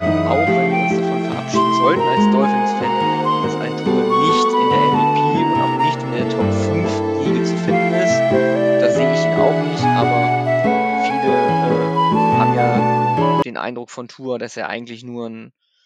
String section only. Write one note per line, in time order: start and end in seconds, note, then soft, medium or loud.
0.00 0.46 A#3 medium
0.00 0.46 G#4 medium
0.00 0.46 F#5 medium
0.00 0.46 D#6 medium
0.47 2.15 A3 medium
0.47 2.15 E5 medium
0.47 2.15 G5 medium
2.16 3.84 A#3 medium
2.16 3.84 G#4 medium
2.16 3.84 C5 medium
2.16 5.52 F#5 medium
3.86 5.54 A3 medium
3.86 5.54 B4 medium
5.54 7.22 A#3 medium
5.54 7.23 D4 medium
5.54 8.90 A4 medium
5.54 7.23 C5 medium
5.54 7.22 E5 medium
7.24 10.60 E5 medium
7.24 8.92 G5 medium
8.94 10.62 D4 medium
8.94 10.62 G#4 medium
8.94 10.62 F#5 medium
10.63 12.31 C#4 medium
10.63 13.14 B4 medium
10.63 12.31 G#5 medium
12.33 13.17 D4 medium
12.33 13.17 A5 medium
13.18 13.42 D4 medium
13.18 13.42 F#4 medium
13.18 13.42 C#5 medium
13.18 13.42 E5 medium
13.18 13.42 G#5 medium